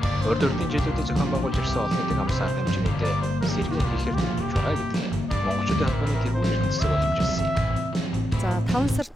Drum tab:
CC |x---------------|----------------|----------------|----------------|
HH |--x-x-x-x-x-x-x-|x-x-x-x-x-x-x-x-|x-x-x-x-x-x-x-x-|x-x-x-x-x-x-x-x-|
SD |----o-------o---|----o-------o---|----o--o----o---|----o-------o---|
BD |o-------o-------|o-------o-----o-|--------o-------|o-------o-----o-|

CC |----------------|----------------|
HH |x-x-x-x-x-x-x-x-|x-x-x-x-x-x-x-x-|
SD |----o--o----o---|----o-------o---|
BD |--------o-------|o-------o-----o-|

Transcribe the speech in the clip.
урд урдын жилүүдэд зохион байгуулж ирсэн олон нийтийн амарсан арга хэмжээнүүдэд сэргийн хийхээр төлөвлөж байгаа гэдгээ монголчуудын холбооны тэргүүн Эрдэнэ цэцэг уламжилсан юм. За 5 сард